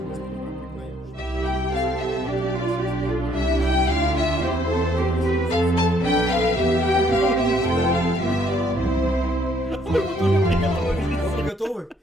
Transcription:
0.00 0.19 G3 soft
0.00 0.59 C4 soft
0.05 0.95 C2 soft
0.05 0.89 D#3 soft
0.05 0.18 D#3 soft
0.05 0.95 C5 soft
0.20 0.33 G3 soft
0.33 0.47 C4 soft
0.48 0.62 D#4 soft
0.62 0.75 C4 soft
0.76 0.90 G3 soft
0.89 1.03 D#3 soft
1.03 1.17 G3 soft
1.16 2.23 C2 medium
1.16 1.68 E4 medium
1.16 1.68 G4 medium
1.16 2.23 G4 medium
1.16 1.42 E5 medium
1.16 1.26 E5 medium
1.44 1.72 G5 medium
1.44 1.54 G5 medium
1.71 2.27 C4 medium
1.71 2.26 A4 medium
1.71 1.99 F5 medium
1.71 1.82 F5 medium
1.99 2.27 E5 medium
1.99 2.09 E5 medium
2.27 3.36 B1 medium
2.27 2.80 D4 medium
2.27 2.54 G4 medium
2.27 3.09 D5 medium
2.27 3.07 D5 medium
2.54 2.81 F4 medium
2.81 3.87 D4 medium
2.81 3.08 G4 medium
3.08 3.35 F4 medium
3.08 3.35 A4 medium
3.35 3.88 C2 medium
3.35 4.44 E4 medium
3.35 3.88 G4 medium
3.35 3.60 E5 medium
3.35 3.61 E5 medium
3.62 3.89 G5 medium
3.62 3.89 G5 loud
3.89 4.43 D2 medium
3.89 4.42 D4 medium
3.89 4.43 F4 medium
3.89 4.17 F5 loud
3.89 4.17 F5 medium
4.17 4.43 E5 loud
4.17 4.43 E5 medium
4.43 5.51 E2 medium
4.43 4.96 C4 medium
4.43 4.70 E4 medium
4.43 4.51 G4 medium
4.43 5.24 C5 medium
4.43 5.25 C5 medium
4.70 4.97 A4 medium
4.97 5.50 C4 medium
4.97 5.05 G4 medium
4.97 5.51 G4 medium
5.24 5.50 B4 medium
5.50 6.01 F2 medium
5.50 6.01 C4 medium
5.50 6.05 A4 medium
5.50 6.01 A4 medium
5.50 5.58 F5 loud
5.50 5.59 F5 medium
5.77 5.85 A5 loud
5.77 5.86 A5 loud
6.04 6.58 B1 medium
6.04 6.31 D4 medium
6.04 6.57 A4 medium
6.04 6.58 B4 medium
6.04 6.30 G5 medium
6.04 6.31 G5 loud
6.31 6.40 C4 medium
6.31 6.58 F5 medium
6.31 6.58 F5 loud
6.58 7.12 E2 medium
6.58 7.11 B3 medium
6.58 7.10 G4 medium
6.58 7.64 G4 medium
6.58 6.85 E5 loud
6.84 7.11 G5 medium
6.84 7.11 G5 loud
7.11 7.66 A1 medium
7.11 7.65 C4 medium
7.11 7.65 G4 medium
7.11 7.38 F5 medium
7.11 7.20 F5 loud
7.38 7.65 E5 loud
7.38 7.66 E5 medium
7.65 8.17 F1 medium
7.65 8.17 C4 medium
7.65 8.18 F4 medium
7.65 8.21 A4 medium
7.65 7.93 G5 loud
7.65 7.94 G5 medium
7.93 8.21 F5 medium
7.93 8.22 F5 medium
8.21 8.77 G1 medium
8.21 8.78 B3 medium
8.21 8.76 F4 medium
8.21 8.77 G4 medium
8.21 8.49 E5 medium
8.21 8.50 E5 medium
8.49 8.77 D5 medium
8.49 8.78 D5 medium
8.77 9.69 C2 medium
8.77 9.69 C4 medium
8.77 9.60 E4 medium
8.77 9.69 E4 medium
8.77 9.60 C5 medium
9.89 9.97 E2 medium
9.89 9.97 E3 medium
9.89 9.97 E4 medium
9.89 10.40 C5 medium
9.89 10.14 E5 medium
10.16 10.43 G2 medium
10.16 10.43 G3 medium
10.16 10.43 G4 medium
10.16 10.44 G5 medium
10.43 10.70 F2 medium
10.43 10.71 F3 medium
10.43 10.71 F4 medium
10.43 10.98 A4 medium
10.43 10.71 F5 medium
10.70 10.98 E2 medium
10.70 10.98 E3 medium
10.70 10.79 E4 medium
10.70 10.98 E5 medium
10.97 11.49 D2 medium
10.97 11.49 D3 medium
10.97 11.49 D4 medium
10.97 11.25 G4 medium
10.97 11.49 D5 medium
11.25 11.49 F4 medium

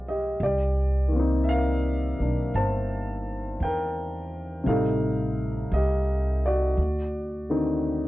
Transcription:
0.00 0.35 B1 medium
0.00 0.39 F3 soft
0.00 0.41 G3 soft
0.00 0.40 G#3 soft
0.00 0.40 B3 soft
0.00 0.13 D5 medium
0.08 0.40 G4 soft
0.08 0.42 D#5 medium
0.40 2.15 C2 medium
0.40 1.47 D5 medium
0.44 1.40 G4 soft
1.08 4.63 D#3 soft
1.08 2.17 A#3 soft
1.16 4.67 C4 soft
1.16 4.67 D#4 medium
1.44 1.47 E5 soft
1.49 2.51 A#4 medium
1.49 2.50 F5 medium
2.19 2.51 B1 soft
2.19 4.65 A#3 soft
2.19 4.67 D4 soft
2.54 3.56 G1 medium
2.54 3.57 C5 medium
2.54 3.56 A5 medium
3.60 4.62 E2 medium
3.60 4.70 G5 medium
3.64 4.64 A#4 medium
4.64 5.68 A1 medium
4.64 6.77 C3 soft
4.64 6.78 G3 soft
4.64 6.78 A3 soft
4.64 5.75 F5 medium
4.69 6.79 D#4 medium
4.69 5.69 A4 medium
5.72 6.73 C2 medium
5.72 6.41 G4 soft
5.72 6.41 D#5 medium
6.46 8.08 F#4 soft
6.46 8.08 D5 medium
6.77 8.08 D2 medium
7.50 8.08 D3 soft
7.50 8.08 D#3 soft
7.50 8.08 C4 soft
7.50 8.08 D#4 soft

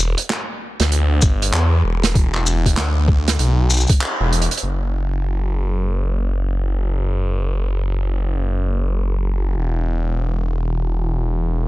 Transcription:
0.00 0.15 E1 loud
0.18 closed hi-hat medium
0.30 clap loud
0.30 snare medium
0.80 1.20 D2 loud
0.80 snare soft
0.80 closed hi-hat medium
0.92 closed hi-hat medium
1.22 1.52 G1 loud
1.22 kick loud
1.22 shaker medium
1.42 closed hi-hat medium
1.53 1.82 E2 loud
1.53 clap loud
1.53 closed hi-hat medium
1.84 2.75 E1 loud
2.03 snare medium
2.03 closed hi-hat medium
2.15 kick loud
2.15 closed hi-hat medium
2.34 clap soft
2.46 shaker medium
2.66 kick medium
2.66 closed hi-hat medium
2.77 3.37 D2 loud
2.77 clap loud
2.77 snare medium
2.77 closed hi-hat medium
3.08 kick loud
3.28 snare medium
3.28 closed hi-hat medium
3.39 3.86 B1 loud
3.39 closed hi-hat medium
3.70 shaker medium
3.74 shaker medium
3.77 shaker soft
3.80 shaker soft
3.87 kick loud
3.87 closed hi-hat medium
3.87 shaker soft
4.01 clap loud
4.01 closed hi-hat medium
4.20 4.48 E1 loud
4.33 closed hi-hat medium
4.42 closed hi-hat medium
4.51 closed hi-hat medium
4.57 closed hi-hat medium
4.63 9.55 F#1 medium
9.57 11.67 E1 medium

